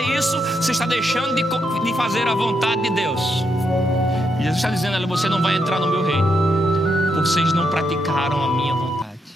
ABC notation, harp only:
X:1
M:3/4
L:1/8
Q:1/4=60
K:Ador
V:1 name="Harp"
A,, E, c E G2 | B,, F, A, D F2 | G,, D, B, D E2 |]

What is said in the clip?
isso, você está deixando de, de fazer a vontade de Deus. E Jesus está dizendo: olha, você não vai entrar no meu reino, vocês não praticaram a minha vontade.